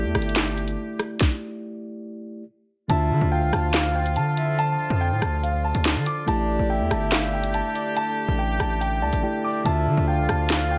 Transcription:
Already playing: woodwind section D3 A3 G4, tine electric piano A3 E4 G4 D5
0.04 808-style bass E2
0.15 808-style bass G1, cross-stick, closed hi-hat
0.22 closed hi-hat
0.29 closed hi-hat
0.36 snare, clap, closed hi-hat
0.57 closed hi-hat
0.68 closed hi-hat
0.99 cross-stick, closed hi-hat
1.21 kick, snare
2.88 808-style bass D2, tine electric piano D3 D4 F4, woodwind section D3 F3 F4, soft synth lead E5, grand piano A5, closed hi-hat
3.11 808-style bass D3
3.21 808-style bass D2
3.32 soft synth lead F5, grand piano G5
3.42 808-style bass C#2
3.53 808-style bass D2, grand piano A5, cross-stick, closed hi-hat
3.74 grand piano F5, snare, clap, closed hi-hat
3.95 grand piano G5
4.06 closed hi-hat
4.16 808-style bass D3, grand piano A5, closed hi-hat
4.37 soft synth lead E5, closed hi-hat
4.59 grand piano A5, closed hi-hat
4.90 808-style bass F2
5.01 grand piano G5
5.11 808-style bass A2
5.22 808-style bass D2, grand piano A5, cross-stick, closed hi-hat
5.43 grand piano F5, closed hi-hat
5.64 grand piano A5
5.75 808-style bass D2, closed hi-hat
5.85 snare, clap, closed hi-hat
5.96 808-style bass D3
6.06 grand piano D6, closed hi-hat
6.26 808-style bass A1, tine electric piano A3 E4 G4 D5, woodwind section A3 G4, soft synth lead D5, grand piano A5, closed hi-hat
6.59 808-style bass A1
6.70 soft synth lead E5, grand piano G5
6.80 808-style bass E2
6.91 808-style bass G1, grand piano A5, cross-stick, closed hi-hat
7.12 grand piano F5, snare, clap, closed hi-hat
7.33 grand piano G5
7.44 closed hi-hat
7.54 grand piano A5, closed hi-hat
7.75 soft synth lead D5, closed hi-hat
7.96 grand piano A5, closed hi-hat
8.28 808-style bass A1
8.39 grand piano G5
8.60 808-style bass A1, grand piano A5, cross-stick, closed hi-hat
8.81 grand piano G5, closed hi-hat
9.02 808-style bass C#2, tine electric piano D5, grand piano A5
9.13 808-style bass A1, closed hi-hat
9.23 tine electric piano A3 E4 G4 D5 G5
9.44 soft synth lead D5, grand piano D6
9.64 808-style bass D2, tine electric piano D3 D4 F4, woodwind section F3 F4, soft synth lead E5, grand piano A5, closed hi-hat
9.87 808-style bass D3
9.97 808-style bass D2
10.08 soft synth lead F5, grand piano G5
10.18 808-style bass C#2
10.29 808-style bass D2, grand piano A5, cross-stick, closed hi-hat
10.50 grand piano F5, snare, clap, closed hi-hat
10.71 grand piano G5

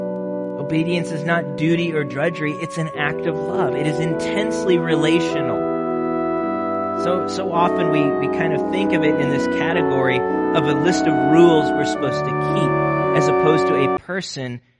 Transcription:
Already playing: tuba B1, euphonium F#3, trombone D4, french horn section D4, flugelhorn B4
1.77 flugelhorn C#5
2.94 tuba E2, trombone G3, french horn section E4, euphonium G4, flugelhorn B4
3.51 euphonium F#4, french horn section F#4
4.08 trombone A3, euphonium E4, french horn section E4
4.69 trombone B3, euphonium E4
5.28 euphonium G4, flugelhorn E5
5.86 euphonium F#4
6.40 tuba G2, euphonium E4
6.98 euphonium G4
7.50 tuba F#2, trombone A3, french horn section D#4, euphonium F#4, flugelhorn D#5
8.08 trombone G#3
8.62 french horn section D#4, euphonium D#4, flugelhorn B4
9.16 euphonium B3, french horn section E4
9.70 trombone F#3, euphonium C#4, french horn section F#4, flugelhorn A4
10.30 trombone B3, euphonium D#4
10.87 trombone A3, french horn section F#4, flugelhorn F#5
11.95 tuba D2, trombone F#3, euphonium D4, french horn section F#4, flugelhorn D5
12.49 euphonium E4
13.04 tuba F#2, euphonium F#4

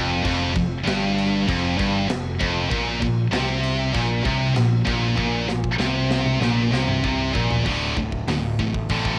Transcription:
Already playing: picked electric bass F1, distorted electric guitar F2
0.24 picked electric bass F1, distorted electric guitar F2, kick, crash
0.56 picked electric bass F1, distorted electric guitar F2, kick, crash
0.86 picked electric bass G1, distorted electric guitar G2, snare, crash
1.18 crash
1.48 picked electric bass F1, distorted electric guitar F2, kick, crash
1.77 picked electric bass G1, distorted electric guitar G2, kick, crash
2.08 picked electric bass F1, distorted electric guitar F2, snare, crash
2.39 picked electric bass F1, distorted electric guitar F2, kick, crash
2.70 picked electric bass A#1, distorted electric guitar A#2, kick, crash
3.00 picked electric bass A#1, distorted electric guitar A#2, kick, crash
3.33 picked electric bass C2, distorted electric guitar C3, snare, crash
3.63 crash
3.93 picked electric bass A#1, distorted electric guitar A#2, kick, crash
4.23 picked electric bass C2, distorted electric guitar C3, kick, crash
4.55 picked electric bass A#1, distorted electric guitar A#2, snare, crash
4.85 picked electric bass A#1, distorted electric guitar A#2, kick, crash
5.16 picked electric bass A#1, distorted electric guitar A#2, kick
5.48 picked electric bass A#1, distorted electric guitar A#2, snare
5.64 kick
5.79 picked electric bass C2, distorted electric guitar C3, snare
6.11 snare
6.26 mid tom
6.41 picked electric bass A#1, distorted electric guitar A#2, snare
6.72 picked electric bass C2, distorted electric guitar C3, snare
6.88 mid tom
7.04 picked electric bass C2, distorted electric guitar C3, kick
7.34 picked electric bass A#1, distorted electric guitar A#2, kick
7.51 floor tom
7.66 picked electric bass D1, distorted electric guitar D2 A2 D3, kick, crash
7.96 picked electric bass D1, distorted electric guitar D2 A2, kick
8.12 kick
8.27 picked electric bass D1, distorted electric guitar D2 A2, snare, open hi-hat
8.59 picked electric bass A1, distorted electric guitar D2 A2, kick
8.74 kick
8.89 picked electric bass A1, distorted electric guitar D2 A2 D3, kick, open hi-hat
9.05 kick

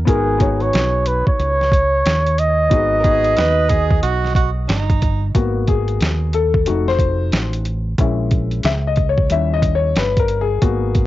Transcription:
0.05 fingered electric bass G#1, grand piano B3 D#4 F#4 A#4, flugelhorn G#4, kick, closed hi-hat
0.38 grand piano B3 D#4 F#4 C#5, kick, closed hi-hat
0.60 flugelhorn C#5, closed hi-hat
0.73 fingered electric bass B1, snare, closed hi-hat
1.06 flugelhorn B4, closed hi-hat
1.27 flugelhorn C#5, kick
1.39 fingered electric bass C#2, closed hi-hat
1.61 snare
1.72 kick, closed hi-hat
2.05 fingered electric bass D#2, snare, closed hi-hat
2.26 closed hi-hat
2.38 flugelhorn D#5, closed hi-hat
2.70 fingered electric bass G#1, grand piano B3 D#4 F#4 G#4, kick, closed hi-hat
2.99 grand piano B3, tenor saxophone G#4 A#4
3.03 grand piano D#4 F#4 B4, kick, closed hi-hat
3.24 closed hi-hat
3.36 fingered electric bass D#2, tenor saxophone B4, snare, closed hi-hat
3.69 tenor saxophone G#4, kick, closed hi-hat
3.91 kick
4.03 fingered electric bass B1, tenor saxophone F#4, closed hi-hat
4.25 snare
4.35 tenor saxophone F#4, kick, closed hi-hat
4.68 fingered electric bass G1, tenor saxophone D#4, snare, closed hi-hat
4.90 kick, closed hi-hat
5.02 kick, closed hi-hat
5.34 fingered electric bass G#1, grand piano A#3 B3 F#4, kick, closed hi-hat
5.67 grand piano G#4, kick, closed hi-hat
5.88 closed hi-hat
6.00 fingered electric bass D#2, snare, closed hi-hat
6.33 grand piano A4, closed hi-hat
6.54 kick
6.66 fingered electric bass F1, grand piano A3 D#4 F#4, closed hi-hat
6.88 grand piano C5, snare
6.99 kick, closed hi-hat
7.32 fingered electric bass A1, snare, closed hi-hat
7.53 closed hi-hat
7.65 closed hi-hat
7.98 fingered electric bass A#1, grand piano G#3 C#4 E4, kick, closed hi-hat
8.31 kick, closed hi-hat
8.51 closed hi-hat
8.63 fingered electric bass C#2, grand piano E5, snare, closed hi-hat
8.87 grand piano D#5
8.96 kick, closed hi-hat
9.09 grand piano C#5
9.18 kick
9.30 fingered electric bass D#2, grand piano G3 C#4 E4 E5, closed hi-hat
9.54 grand piano D#5
9.62 kick, closed hi-hat
9.75 grand piano C#5
9.95 fingered electric bass G1, grand piano B4, snare, closed hi-hat
10.17 grand piano A#4, kick, closed hi-hat
10.28 closed hi-hat
10.41 grand piano G#4
10.62 fingered electric bass G#1, grand piano A#3 B3 F#4, kick, closed hi-hat
10.95 kick, closed hi-hat

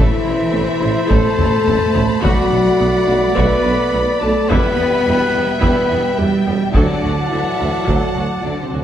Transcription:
Already playing: trombone section B2 A3, viola section A3 A4, french horn section E4, trumpet C5, violin section C5 B5
0.00 cello section E3, violin section E5
0.24 tuba A1, double bass section A1, viola section A3 E4
0.52 tuba A1, double bass section A1, viola section A3 C4
0.80 tuba A1, double bass section A1, viola section A3 E4
1.08 tuba A1, double bass section A1, viola section A3 A4, cello section A3, french horn section A4, violin section A5, taiko
1.38 tuba A1, double bass section A1, viola section A3 E4, taiko low-mid
1.67 tuba A1, double bass section A1, viola section A3 C4, taiko low-mid
1.94 tuba A1, double bass section A1, viola section A3 E4, taiko low
2.22 tuba B1, double bass section B1, cello section F#3, viola section A3 F#4, french horn section F#4, violin section D5 F#5, trumpet D5, taiko
2.50 tuba B1, double bass section B1, viola section A3 D4
2.79 tuba B1, double bass section B1, viola section A3 B3
3.06 tuba B1, double bass section B1, viola section A3 D4
3.36 tuba B1, double bass section B1, viola section A3 F#4, cello section B3, french horn section B4, violin section B5, taiko
3.64 tuba B1, double bass section B1, viola section A3 D4
3.93 double bass section B1, tuba B1, viola section A3 B3
4.21 tuba B1, double bass section B1, viola section A3 D4, cello section A3, french horn section A4, violin section A5
4.49 tuba E1, double bass section E2, trombone section B2 G3, viola section G3 E4, cello section B3, trumpet B4, french horn section B4, violin section E5 G5 B5, taiko
4.76 tuba E1, double bass section E2, viola section G3 B3
5.05 tuba E1, double bass section E2, viola section G3
5.33 tuba E1, double bass section E2, viola section G3 B3
5.60 tuba E1, double bass section E2, viola section G3 E4, cello section B3, french horn section B4, violin section B5, taiko
5.89 tuba E1, double bass section E2, viola section G3 B3
6.17 tuba E1, double bass section E2, cello section G3, viola section G3, french horn section G4, violin section G5
6.46 tuba E1, double bass section E2, viola section G3 B3
6.73 tuba D2, double bass section D2, trombone section A2 F#3, cello section D3, viola section F#3 A4, french horn section D4, violin section D5 F#5 A5, trumpet D5, taiko
7.02 tuba D2, double bass section D2, viola section F#3 F#4
7.28 tuba D2, cello section E3, viola section F#3 D4, french horn section E4
7.32 double bass section D2, violin section E5
7.59 tuba D2, double bass section D2, viola section F#3 F#4
7.85 tuba D2, double bass section D2, viola section F#3 A4, cello section F#3, french horn section F#4, violin section F#5, taiko
8.16 tuba D2, double bass section D2, viola section F#3 F#4
8.43 tuba D2, double bass section D2, cello section D3, viola section F#3 D4, french horn section D4, violin section D5
8.63 cello section C3, french horn section C4, violin section C5
8.73 double bass section D2, tuba D2, viola section F#3 F#4

